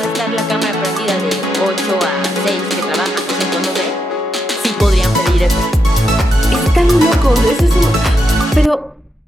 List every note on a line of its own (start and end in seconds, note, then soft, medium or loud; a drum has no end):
0.00 1.04 E3 medium
0.00 0.15 E3 medium
0.00 1.04 A3 medium
0.00 0.15 A3 medium
0.00 1.04 C#4 medium
0.00 0.16 C#4 medium
0.00 1.04 A4 medium
0.00 3.83 C#5 medium
0.00 closed hi-hat medium
0.00 riser medium
0.04 0.16 A4 loud
0.15 snare medium
0.15 closed hi-hat medium
0.27 0.42 E3 medium
0.27 0.42 A3 medium
0.27 0.42 C#4 medium
0.27 0.42 A4 medium
0.27 0.42 C#5 loud
0.38 0.50 E3 medium
0.38 0.50 A3 medium
0.38 0.50 C#4 medium
0.38 0.51 A4 medium
0.38 open hi-hat loud
0.50 0.70 E3 medium
0.50 0.70 A3 medium
0.50 0.70 C#4 medium
0.50 0.70 A4 medium
0.50 0.70 E5 loud
0.50 closed hi-hat soft
0.62 snare medium
0.62 closed hi-hat medium
0.73 1.05 E3 medium
0.73 1.05 A3 medium
0.73 1.05 C#4 medium
0.73 1.05 A4 medium
0.73 1.06 A4 medium
0.73 1.05 F#5 loud
0.73 closed hi-hat soft
0.85 open hi-hat loud
0.96 closed hi-hat medium
0.96 high woodblock medium
1.07 1.40 F#3 medium
1.07 3.84 F#3 medium
1.07 1.33 F#3 medium
1.07 1.40 G#3 medium
1.07 3.84 G#3 medium
1.07 1.33 G#3 medium
1.07 3.84 C#4 medium
1.07 1.33 C#4 medium
1.07 1.40 C#4 medium
1.07 3.84 G#4 medium
1.07 1.33 G#4 medium
1.07 1.40 G#4 medium
1.07 1.33 C#5 medium
1.07 snare medium
1.07 closed hi-hat medium
1.20 closed hi-hat soft
1.31 snare medium
1.31 open hi-hat loud
1.42 1.86 F#3 medium
1.42 1.75 F#3 medium
1.42 1.87 G#3 medium
1.42 1.75 G#3 medium
1.42 1.75 C#4 medium
1.42 1.87 C#4 medium
1.42 1.75 G#4 medium
1.42 1.87 G#4 medium
1.42 1.75 B4 loud
1.42 closed hi-hat soft
1.55 snare medium
1.55 closed hi-hat medium
1.66 closed hi-hat soft
1.78 1.93 F#3 medium
1.78 1.93 G#3 medium
1.78 1.93 C#4 medium
1.78 1.93 G#4 medium
1.78 1.93 B4 medium
1.78 snare medium
1.78 open hi-hat loud
1.89 1.99 F#3 medium
1.89 1.99 G#3 medium
1.89 1.99 C#4 medium
1.89 1.99 G#4 loud
1.89 closed hi-hat soft
2.00 2.33 F#3 medium
2.00 2.26 F#3 medium
2.00 2.33 G#3 medium
2.00 2.26 G#3 medium
2.00 2.26 C#4 medium
2.00 2.33 C#4 medium
2.00 2.26 G#4 medium
2.00 2.33 G#4 medium
2.00 2.26 C#5 medium
2.00 snare medium
2.00 closed hi-hat medium
2.24 snare medium
2.24 open hi-hat loud
2.35 2.79 F#3 medium
2.35 2.68 F#3 medium
2.35 2.80 G#3 medium
2.35 2.68 G#3 medium
2.35 2.68 C#4 medium
2.35 2.80 C#4 medium
2.35 2.68 G#4 medium
2.35 2.80 G#4 medium
2.35 2.68 B4 loud
2.35 closed hi-hat soft
2.48 snare medium
2.48 closed hi-hat medium
2.59 closed hi-hat soft
2.71 2.86 F#3 medium
2.71 2.86 G#3 medium
2.71 2.86 C#4 medium
2.71 2.86 G#4 medium
2.71 2.86 B4 medium
2.71 snare medium
2.71 open hi-hat loud
2.82 2.92 F#3 medium
2.82 2.92 G#3 medium
2.82 2.92 C#4 medium
2.82 2.92 G#4 loud
2.82 closed hi-hat medium
2.82 high woodblock medium
2.93 3.26 F#3 medium
2.93 3.19 F#3 medium
2.93 3.26 G#3 medium
2.93 3.19 G#3 medium
2.93 3.19 C#4 medium
2.93 3.26 C#4 medium
2.93 3.19 G#4 medium
2.93 3.26 G#4 loud
2.93 3.19 C#5 medium
2.93 snare medium
2.93 closed hi-hat medium
3.06 snare medium
3.06 closed hi-hat soft
3.17 snare medium
3.17 open hi-hat loud
3.17 high woodblock medium
3.28 3.38 F#3 medium
3.28 3.39 F#3 loud
3.28 3.39 G#3 medium
3.28 3.39 C#4 medium
3.28 3.39 G#4 medium
3.28 3.39 G#4 loud
3.28 3.39 B4 loud
3.28 snare medium
3.28 closed hi-hat medium
3.40 3.72 F#3 medium
3.40 3.65 F#3 medium
3.40 3.73 G#3 medium
3.40 3.65 G#3 medium
3.40 3.65 C#4 medium
3.40 3.73 C#4 medium
3.40 3.65 G#4 medium
3.40 3.73 G#4 medium
3.40 3.65 C#5 medium
3.40 snare loud
3.40 closed hi-hat medium
3.52 snare medium
3.52 closed hi-hat soft
3.64 snare loud
3.64 open hi-hat loud
3.75 3.85 F#3 medium
3.75 3.85 F#3 loud
3.75 3.85 G#3 medium
3.75 3.85 C#4 medium
3.75 3.85 G#4 medium
3.75 3.85 G#4 loud
3.75 3.85 B4 loud
3.75 snare medium
3.75 closed hi-hat soft
3.86 4.08 F#3 medium
3.86 4.08 G#3 medium
3.86 4.09 C#4 medium
3.86 4.09 G#4 loud
4.10 4.31 F#3 medium
4.10 4.32 G#3 medium
4.10 4.32 C#4 medium
4.10 4.32 G#4 loud
4.33 4.55 F#3 medium
4.33 4.55 G#3 medium
4.33 4.55 C#4 medium
4.33 4.55 G#4 loud
4.33 snare medium
4.49 snare medium
4.56 4.78 F#3 loud
4.56 4.78 G#3 medium
4.56 4.78 C#4 medium
4.56 4.78 G#4 loud
4.65 snare loud
4.80 4.99 A1 loud
4.80 8.48 E3 medium
4.80 5.05 E3 medium
4.80 8.48 A3 medium
4.80 5.05 A3 medium
4.80 8.65 C#4 medium
4.80 5.05 C#4 medium
4.80 8.48 A4 medium
4.80 5.05 A4 medium
4.80 8.65 C#5 medium
4.80 5.05 C#5 medium
4.80 5.05 C#6 medium
4.80 kick loud
4.80 closed hi-hat medium
4.80 crash loud
4.80 cabasa soft
4.92 closed hi-hat soft
5.03 5.13 A2 medium
5.03 open hi-hat loud
5.03 cabasa medium
5.15 5.47 E3 loud
5.15 5.47 A3 medium
5.15 5.47 C#4 medium
5.15 5.47 A4 loud
5.15 5.47 B4 loud
5.15 5.47 B5 loud
5.15 closed hi-hat soft
5.15 cabasa soft
5.26 5.36 A1 medium
5.26 kick loud
5.26 clap loud
5.26 closed hi-hat medium
5.26 cabasa soft
5.38 5.48 A1 medium
5.38 closed hi-hat soft
5.38 cabasa soft
5.50 5.59 A1 loud
5.50 5.65 E3 medium
5.50 5.65 A3 medium
5.50 5.65 C#4 medium
5.50 5.65 A4 medium
5.50 5.65 B4 medium
5.50 5.65 B5 medium
5.50 open hi-hat loud
5.50 cabasa medium
5.62 closed hi-hat soft
5.62 cabasa soft
5.73 5.92 A1 medium
5.73 kick loud
5.73 closed hi-hat medium
5.73 cabasa soft
5.85 6.00 E3 medium
5.85 6.00 A3 medium
5.85 6.00 C#4 medium
5.85 6.00 A4 medium
5.85 6.00 C#5 loud
5.85 6.00 C#6 loud
5.85 closed hi-hat soft
5.85 cabasa soft
5.96 6.06 A2 medium
5.96 open hi-hat loud
5.96 cabasa medium
6.08 6.17 A1 loud
6.08 6.29 E3 medium
6.08 6.29 A3 medium
6.08 6.29 C#4 medium
6.08 6.29 A4 medium
6.08 6.29 E5 loud
6.08 6.28 E6 loud
6.08 closed hi-hat soft
6.08 cabasa soft
6.19 kick loud
6.19 clap loud
6.19 closed hi-hat medium
6.19 cabasa soft
6.31 6.63 E3 medium
6.31 6.63 A3 medium
6.31 6.63 C#4 medium
6.31 6.63 A4 medium
6.31 6.63 F#5 loud
6.31 6.63 F#6 loud
6.31 closed hi-hat soft
6.31 cabasa soft
6.43 6.52 A1 medium
6.43 open hi-hat loud
6.43 cabasa medium
6.55 closed hi-hat soft
6.55 cabasa soft
6.55 high woodblock medium
6.66 6.85 A1 loud
6.66 6.91 E3 medium
6.66 6.91 A3 medium
6.66 6.91 C#4 medium
6.66 6.91 A4 medium
6.66 6.91 C#5 medium
6.66 6.91 C#6 medium
6.66 kick loud
6.66 closed hi-hat medium
6.66 cabasa soft
6.78 closed hi-hat soft
6.89 6.99 A2 loud
6.89 open hi-hat loud
6.89 cabasa medium
6.89 high woodblock medium
7.01 7.33 E3 loud
7.01 7.33 A3 loud
7.01 7.33 C#4 medium
7.01 7.33 A4 medium
7.01 7.33 B4 loud
7.01 7.33 B5 loud
7.01 closed hi-hat soft
7.01 cabasa soft
7.12 7.22 A1 medium
7.12 kick loud
7.12 clap loud
7.12 closed hi-hat medium
7.12 cabasa soft
7.24 7.34 A1 medium
7.24 closed hi-hat soft
7.24 cabasa soft
7.36 7.45 A1 loud
7.36 7.51 E3 medium
7.36 7.51 A3 medium
7.36 7.51 C#4 medium
7.36 7.51 A4 medium
7.36 7.51 B4 medium
7.36 7.51 B5 medium
7.36 open hi-hat loud
7.36 cabasa medium
7.47 closed hi-hat soft
7.47 cabasa soft
7.59 7.78 A1 medium
7.59 kick loud
7.59 closed hi-hat medium
7.59 cabasa soft
7.71 7.86 E3 medium
7.71 7.86 A3 medium
7.71 7.86 C#4 medium
7.71 7.86 A4 medium
7.71 7.86 C#5 loud
7.71 7.86 C#6 loud
7.71 closed hi-hat soft
7.71 cabasa soft
7.82 7.92 A2 medium
7.82 open hi-hat loud
7.82 cabasa medium
7.94 8.03 A1 loud
7.94 8.15 E3 loud
7.94 8.15 A3 medium
7.94 8.15 C#4 medium
7.94 8.15 A4 medium
7.94 8.15 E5 loud
7.94 8.14 E6 loud
7.94 closed hi-hat soft
7.94 cabasa soft
8.05 8.24 A1 medium
8.05 kick loud
8.05 clap loud
8.05 closed hi-hat medium
8.05 cabasa soft
8.17 8.49 E3 medium
8.17 8.49 A3 medium
8.17 8.49 C#4 medium
8.17 8.49 A4 medium
8.17 8.49 F#5 loud
8.17 8.49 F#6 loud
8.17 closed hi-hat soft
8.17 cabasa soft
8.29 8.38 A1 medium
8.29 open hi-hat loud
8.29 cabasa medium
8.41 closed hi-hat soft
8.41 cabasa soft
8.41 high woodblock medium
8.52 8.65 F#1 loud
8.52 8.65 F#3 medium
8.52 8.65 G#3 medium
8.52 8.65 C#4 medium
8.52 8.65 G#4 medium
8.52 8.65 C#5 medium
8.52 8.65 C#6 medium
8.52 kick loud
8.52 closed hi-hat medium
8.52 cabasa soft